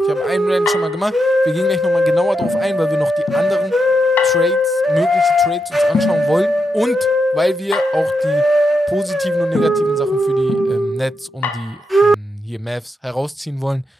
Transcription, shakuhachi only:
Already playing: G4
0.15 C5
0.26 G#4
1.12 C5
1.55 C5
2.34 F5
2.44 D5
3.30 D5
3.70 C5
4.84 D5
5.05 F5
5.73 D5
5.96 D5
6.77 D5
6.84 B4
6.97 C5
7.75 C5
8.20 D5
9.08 C5
9.56 G#4
9.97 G#4
10.05 G4
11.91 G#4

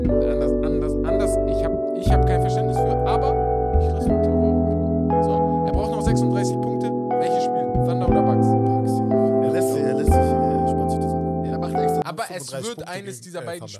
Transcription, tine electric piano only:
Already playing: B4
0.00 B3 D4
0.09 F#4 A4 D5
1.08 G4 E5
2.10 A4 F#5
2.76 B4 G5
3.08 A4 F#5
4.01 G#3 B3
4.08 D4 G#4 E5
5.10 B4 G#5
6.06 E4 F#4
7.11 B4 F#5
8.08 A3 C4 E4 G4
8.12 C5 G5
9.11 G4 E5
9.73 D4 G4 A4
10.11 C5 G5
11.75 A4 F#5

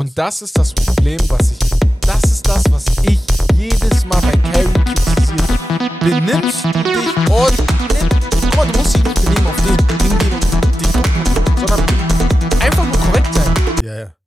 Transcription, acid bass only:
3.91 B3
4.12 E3
4.23 B3
4.44 E3
4.54 B3
4.75 E3
4.86 B3
5.07 E3
5.17 B3
5.38 E3
5.49 B3
5.70 E3
5.80 B3
6.01 E3
6.12 B3
6.33 E3
6.43 B3
6.64 E3
6.75 E3
6.85 F#4
6.96 E4
7.06 E4
7.17 E3
7.38 E3
7.48 B3
7.69 E3
7.80 B3
8.00 E3
8.11 B3
8.32 E3
8.42 B3
8.63 E3
8.74 B3
8.95 E3
9.05 B3
9.26 E3
9.37 B3
9.58 E3
9.68 B3
9.89 E3
10.00 B3
10.21 E3
10.31 B3
10.52 E3
10.63 B3
10.84 E3
10.94 B3
11.15 E3
11.26 B3
11.47 E3
11.57 B3
11.78 E3
11.89 B3
12.10 E3
12.20 B3
12.41 E3
12.52 B3
12.73 E3
12.83 B3
13.04 E3
13.14 B3
13.35 E3
13.46 E3
13.56 F#4
13.67 E4

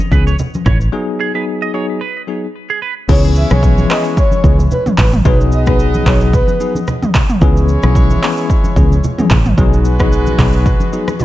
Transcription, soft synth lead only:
3.09 C#5
3.37 E5
3.51 C#5
3.91 D#5
4.17 C#5
4.71 B4
4.98 B4
5.26 B4
5.53 D#5
5.67 B4
6.07 C#5
6.34 B4

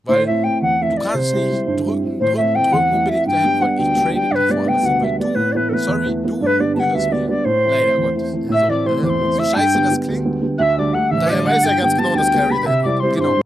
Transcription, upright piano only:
0.09 A2
0.28 A3 C4 E4
0.44 A3 C4 E4
0.62 E2
0.81 A3 C4 E4
0.97 A3 C4 E4
1.14 C3
1.33 G3 C4 E4
1.50 G3 C4 E4
1.67 G2
1.86 G3 C4 E4
2.03 G3 C4 E4
2.21 A2
2.39 A3 C4 E4
2.56 A3 C4 E4
2.73 E2
2.92 A3 C4 E4
3.08 A3 C4 E4
3.26 G2
3.44 G3 B3 D4
3.61 G3 B3 D4
3.79 D2
3.96 G3 B3 D4
4.13 G3 B3 D4
4.31 G2
4.49 G3 A3 B3
4.66 G3 A3 B3
4.83 D2
5.02 G3 A3 B3
5.19 G3 A3 B3
5.35 A2
5.54 E3 A3 B3
5.71 E3 A3 B3
5.88 E2
6.06 E3 A3 B3
6.24 E3 A3 B3
6.41 G2
6.59 D3 G3 B3
6.76 D3 G3 B3
6.95 D2
7.11 D3 G3 B3
7.28 D3 G3 B3
7.45 A2
7.65 E3 A3 C4
7.81 E3 A3 C4
7.98 E2
8.15 E3 A3 C4
8.32 E3 A3 C4
8.49 A2
8.68 E3 A3 C4
8.85 E3 A3 C4
9.02 E2
9.21 E3 A3 C4
9.38 E3 A3 C4
9.56 G2
9.74 D3 G3 B3
9.91 D3 G3 B3
10.08 D2
10.25 D3 G3 B3
10.42 D3 G3 B3
10.59 D2
10.77 D3 G3 A3
10.94 D3 G3 A3
11.11 A1
11.30 D3 G3 A3
11.46 D3 G3 A3
11.64 G2
11.82 D3 G3 B3
11.98 D3 G3 B3
12.15 D2
12.33 D3 G3 B3
12.50 D3 G3 B3
12.67 C3
12.85 G3 C4 E4
13.02 G3 C4 E4
13.18 G2
13.37 G3 C4 E4

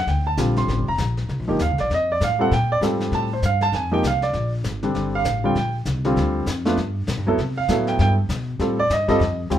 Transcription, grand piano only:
0.08 G5
0.27 A5
0.37 D3 G3 C4 F4
0.58 C6
0.88 A#5
1.48 F3 A#3 D#4 G4
1.62 F5
1.80 D5
1.94 D#5
2.12 D5
2.24 F5
2.39 G3 C4 F4 A4 F#5
2.53 G5
2.72 D5
2.81 G3 C4 F4 A4
3.15 A5
3.33 C5
3.46 F5
3.62 A5
3.75 G#5
3.91 F3 A#3 D#4 G4 G5
4.07 F5
4.23 D5
4.83 D3 G3 C4 D4
5.15 F5
5.44 D3 G3 C4 F4 G5
5.57 G5
6.05 D3 G3 C4 F4
6.66 A3 B3 D4 F4
7.27 F#3 B3 E4 A4
7.58 F5
7.69 F#3 B3 E4 A4
7.88 G5
8.01 G5
8.59 G3 C4 F4 A4
8.79 D5
8.93 D#5
9.08 G3 C4 F4 A4 D#5
9.50 G3 C4 F4 G4

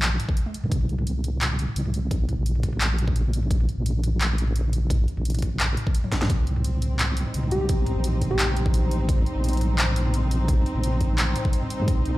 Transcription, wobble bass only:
Already playing: A#1
0.64 G2
0.72 C2
1.76 C2
2.38 A#1
3.77 A#1
5.17 A#1
6.22 G2
6.30 C2
7.34 C2
7.96 A#1
9.35 A#1
10.75 A#1
11.80 G2
11.88 C2

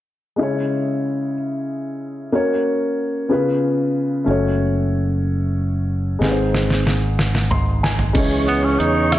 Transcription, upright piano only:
0.36 C#3 G#3 C#4 E4
0.40 G#4 C#5
2.32 A#3 C#4 F#4 A#4 C#5
3.29 C#3 B3 C#4 F4 G#4 B4
4.24 A3 C#4 F#4
4.29 A4 C#5
6.19 G#2 G#3 C4 D#4
6.24 G#4 B4
6.32 C5
7.51 C6
7.83 G#5
8.13 C#3 E3 G#3 C#4
8.18 G#4 C#5

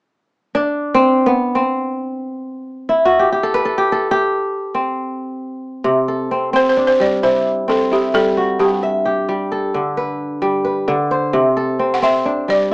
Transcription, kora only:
0.55 D4
0.94 C4
1.26 B3
1.55 C4
2.89 E4
3.05 F#4
3.19 G4
3.32 G4
3.43 A4
3.54 B4
3.65 A4
3.78 G4
3.92 A4
4.11 G4
4.75 C4
5.84 C3
6.08 A4
6.31 C4
6.53 C4
6.77 D4
7.00 G3
7.23 E4
7.68 C4
7.91 E4
8.14 G3
8.37 F#4
8.59 G2
8.83 E5
9.05 G4
9.29 G3
9.52 A4
9.74 D3
9.97 B4
10.42 G3
10.65 B4
10.88 D3
11.11 C5
11.33 C3
11.57 A4
11.79 C4
12.02 C4
12.25 D4
12.48 G3

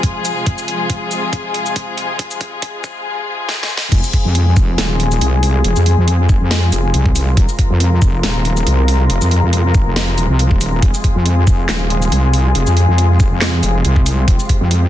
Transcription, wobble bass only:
3.92 F1
4.25 F2
4.57 F1
4.78 D#1
5.21 C2
5.64 F1
5.76 F2
5.98 F2
6.29 G1
6.41 F2
6.72 F1
6.94 C2
7.37 F1
7.70 F2
8.02 F1
8.23 D#1
8.67 C2
9.10 F1
9.21 F2
9.43 F2
9.75 G1
9.86 F1
10.29 C2
10.51 D#1
10.82 F1
11.16 F2
11.47 F1
11.69 D#1
12.12 C2
12.55 F1
12.67 F2
12.88 F2
13.20 G1
13.31 F2
13.63 F1
13.85 C2
14.28 F1
14.61 F2

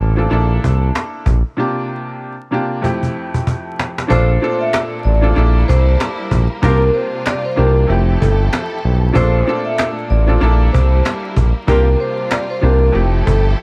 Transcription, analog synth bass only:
0.00 A1
0.32 A#1
0.64 C2
1.26 A#1
4.10 A#1
5.05 A1
5.37 A#1
5.69 C2
6.31 A#1
6.63 C2
7.58 C2
7.89 F1
8.22 G1
8.84 B1
9.16 A#1
10.11 A1
10.42 A#1
10.75 C2
11.37 A#1
11.68 C2
12.63 C2
12.95 F1
13.27 G1

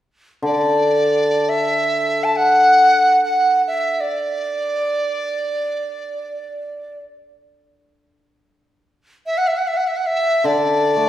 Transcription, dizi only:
0.45 D5
1.49 E5
2.24 A5
2.36 F#5
3.25 F#5
3.67 E5
4.01 D5
9.26 E5
9.38 F#5
9.48 E5
9.57 F#5
9.68 E5
9.77 F#5
9.88 E5
9.97 F#5
10.06 E5
10.46 D5

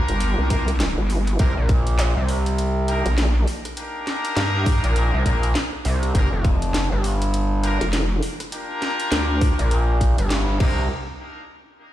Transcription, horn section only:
Already playing: A#3 D4 F4 G4 A#4
0.50 A#3 D4 F4 G4 A#4
1.40 A#3 D4 D#4 G4 A#4
2.88 A#3 D4 D#4 G4 A#4
3.77 A#3 D4 D#4 G4 A#4
5.26 A#3 D4 D#4 G4 A#4
6.15 A#3 D4 F4 G4 A#4
7.63 A#3 D4 F4 G4 A#4
8.53 A#3 D4 F4 G4 A#4
10.60 A#3 D4 D#4 G4 A#4

